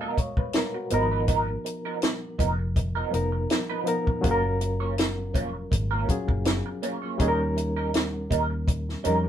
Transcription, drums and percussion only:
0.18 kick, closed hi-hat
0.37 kick
0.53 snare, closed hi-hat
0.90 closed hi-hat
1.28 kick, closed hi-hat
1.66 closed hi-hat
2.02 snare, closed hi-hat
2.39 kick, closed hi-hat
2.76 kick, closed hi-hat
3.14 closed hi-hat
3.50 snare, closed hi-hat
3.87 closed hi-hat
4.07 kick
4.24 kick, closed hi-hat
4.61 closed hi-hat
4.98 snare, closed hi-hat
5.34 kick, closed hi-hat
5.72 kick, closed hi-hat
6.09 kick, closed hi-hat
6.29 kick
6.45 snare, closed hi-hat
6.83 closed hi-hat
7.20 kick, closed hi-hat
7.57 closed hi-hat
7.94 snare, closed hi-hat
8.31 kick, closed hi-hat
8.68 kick, closed hi-hat
8.89 snare
9.05 closed hi-hat

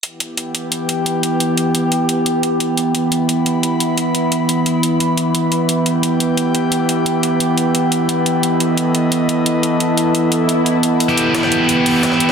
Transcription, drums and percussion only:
0.03 closed hi-hat
0.20 closed hi-hat
0.37 closed hi-hat
0.55 closed hi-hat
0.72 closed hi-hat
0.89 closed hi-hat
1.06 closed hi-hat
1.23 closed hi-hat
1.40 closed hi-hat
1.57 closed hi-hat
1.75 closed hi-hat
1.92 closed hi-hat
2.09 closed hi-hat
2.26 closed hi-hat
2.43 closed hi-hat
2.60 closed hi-hat
2.77 closed hi-hat
2.95 closed hi-hat
3.12 closed hi-hat
3.29 closed hi-hat
3.46 closed hi-hat
3.63 closed hi-hat
3.80 closed hi-hat
3.98 closed hi-hat
4.15 closed hi-hat
4.32 closed hi-hat
4.49 closed hi-hat
4.66 closed hi-hat
4.83 closed hi-hat
5.00 closed hi-hat
5.17 closed hi-hat
5.35 closed hi-hat
5.52 closed hi-hat
5.69 closed hi-hat
5.86 closed hi-hat
6.03 closed hi-hat
6.20 closed hi-hat
6.37 closed hi-hat
6.55 closed hi-hat
6.72 closed hi-hat
6.89 closed hi-hat
7.06 closed hi-hat
7.23 closed hi-hat
7.40 closed hi-hat
7.58 closed hi-hat
7.75 closed hi-hat
7.92 closed hi-hat
8.09 closed hi-hat
8.26 closed hi-hat
8.43 closed hi-hat
8.60 closed hi-hat
8.77 closed hi-hat
8.95 closed hi-hat
9.12 closed hi-hat
9.29 closed hi-hat
9.46 closed hi-hat
9.63 closed hi-hat
9.80 closed hi-hat
9.97 closed hi-hat
10.15 closed hi-hat
10.32 closed hi-hat
10.49 closed hi-hat
10.66 closed hi-hat
10.83 closed hi-hat
11.00 closed hi-hat
11.09 closed hi-hat
11.17 closed hi-hat
11.35 snare, closed hi-hat
11.43 snare
11.52 closed hi-hat
11.69 closed hi-hat
11.86 closed hi-hat, open hi-hat
12.03 snare, closed hi-hat
12.12 snare
12.20 closed hi-hat

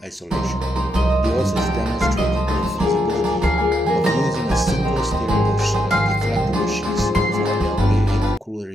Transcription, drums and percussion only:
0.31 pandeiro
0.48 pandeiro
0.62 pandeiro
0.76 pandeiro
0.94 pandeiro
1.10 pandeiro
1.24 pandeiro
1.38 pandeiro
1.56 pandeiro
1.72 pandeiro
1.86 pandeiro
2.01 pandeiro
2.18 pandeiro
2.35 pandeiro
2.48 pandeiro
2.63 pandeiro
2.80 pandeiro
2.97 pandeiro
3.10 pandeiro
3.24 pandeiro
3.42 pandeiro
3.58 pandeiro
3.72 pandeiro
3.86 pandeiro
4.04 pandeiro
4.21 pandeiro
4.34 pandeiro
4.49 pandeiro
4.67 pandeiro
4.83 pandeiro
4.96 pandeiro
5.11 pandeiro
5.28 pandeiro
5.45 pandeiro
5.59 pandeiro
5.74 pandeiro
5.91 pandeiro
6.08 pandeiro
6.21 pandeiro
6.36 pandeiro
6.53 pandeiro
6.70 pandeiro
6.83 pandeiro
6.98 pandeiro
7.15 pandeiro
7.32 pandeiro
7.46 pandeiro
7.60 pandeiro
7.78 pandeiro
7.93 pandeiro
8.07 pandeiro
8.21 pandeiro

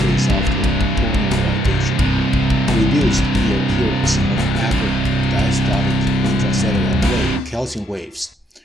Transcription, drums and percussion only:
0.30 kick
0.47 kick
0.64 kick, ride bell
0.81 kick
0.97 kick
1.14 kick
1.31 snare, ride bell
1.65 kick
1.99 kick, ride bell
2.33 kick
2.50 kick
2.68 snare, ride bell
3.01 kick
3.18 kick
3.35 kick, snare
3.70 mid tom
4.04 snare
4.21 mid tom
4.38 snare
4.55 snare
4.71 kick, crash
5.05 kick, crash
5.23 crash
5.39 kick, crash
5.57 crash
5.73 kick, crash
5.90 crash
6.07 kick, crash
6.24 snare
6.42 high tom
6.58 mid tom
6.75 mid tom
6.93 floor tom
7.02 kick, snare, crash

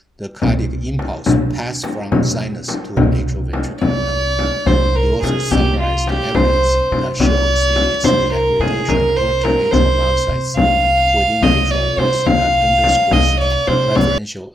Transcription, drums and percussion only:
0.42 frame drum, darbuka dum
0.99 darbuka tek, frame drum
1.26 frame drum, darbuka dum
1.56 darbuka ka
1.84 darbuka tek, frame drum
2.12 frame drum, darbuka dum
2.68 darbuka tek, frame drum
2.97 darbuka dum, frame drum
3.25 darbuka ka
3.53 darbuka tek, frame drum
3.82 frame drum
4.39 frame drum
4.66 frame drum
5.24 frame drum
5.52 frame drum
6.07 frame drum
6.35 frame drum
6.92 frame drum
7.20 frame drum
7.76 frame drum
8.04 frame drum
8.61 frame drum
8.88 frame drum
9.45 frame drum
9.73 frame drum
10.57 frame drum
11.42 frame drum
11.98 frame drum
12.26 frame drum
12.84 frame drum
13.11 frame drum
13.67 frame drum
13.96 frame drum

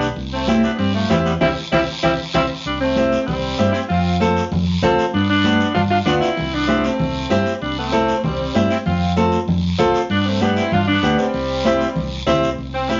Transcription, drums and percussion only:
0.01 short guiro
0.16 high conga, long guiro
0.48 high conga, short guiro
0.63 short guiro
0.79 long guiro
1.10 high conga, short guiro
1.26 short guiro
1.41 low conga, long guiro
1.72 low conga, long guiro
2.03 low conga, long guiro
2.34 low conga, long guiro
2.65 high conga, long guiro
2.96 high conga, short guiro
3.12 short guiro
3.28 high conga, low conga, long guiro
3.59 high conga, short guiro
3.74 short guiro
3.90 high conga, long guiro
4.21 high conga, short guiro
4.37 short guiro
4.52 high conga, low conga, long guiro
4.82 high conga, low conga, short guiro
4.99 short guiro
5.13 high conga, long guiro
5.44 high conga, short guiro
5.60 short guiro
5.75 high conga, low conga, long guiro
6.06 high conga, short guiro
6.22 short guiro
6.37 high conga, low conga, long guiro
6.68 high conga, short guiro
6.84 short guiro
7.00 high conga, low conga, long guiro
7.30 high conga, short guiro
7.46 short guiro
7.62 high conga, long guiro
7.93 high conga, short guiro
8.08 short guiro
8.24 high conga, low conga, long guiro
8.55 high conga, short guiro
8.70 short guiro
8.86 high conga, low conga, long guiro
9.17 high conga, short guiro
9.32 short guiro
9.48 high conga, low conga, long guiro
9.79 high conga, low conga, short guiro
9.94 short guiro
10.10 high conga, long guiro
10.41 high conga, short guiro
10.56 short guiro
10.72 high conga, low conga, long guiro
11.03 high conga, short guiro
11.18 short guiro
11.34 high conga, long guiro
11.65 high conga, short guiro
11.81 short guiro
11.96 high conga, low conga, long guiro
12.27 high conga, low conga, short guiro
12.43 short guiro
12.58 high conga, long guiro
12.89 high conga, short guiro

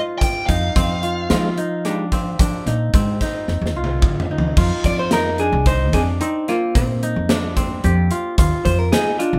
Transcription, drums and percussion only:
0.21 kick, closed hi-hat
0.49 kick, closed hi-hat
0.76 kick, closed hi-hat
1.03 closed hi-hat
1.30 snare, closed hi-hat
1.58 closed hi-hat
1.85 snare, closed hi-hat
2.12 kick, closed hi-hat
2.39 kick, closed hi-hat
2.67 snare, closed hi-hat
2.94 kick, closed hi-hat
3.21 kick, snare, closed hi-hat
3.48 snare
3.66 snare
3.84 high tom
4.02 kick, mid tom
4.20 mid tom
4.38 floor tom
4.57 kick, crash
4.84 kick, closed hi-hat
5.11 snare, closed hi-hat
5.38 closed hi-hat
5.66 kick, closed hi-hat
5.93 kick, snare, closed hi-hat
6.21 closed hi-hat
6.48 snare, closed hi-hat
6.75 kick, closed hi-hat
7.03 closed hi-hat
7.29 snare, closed hi-hat
7.57 kick, closed hi-hat
7.84 closed hi-hat
8.11 closed hi-hat
8.38 kick, closed hi-hat
8.65 kick, closed hi-hat
8.93 snare, closed hi-hat
9.20 closed hi-hat

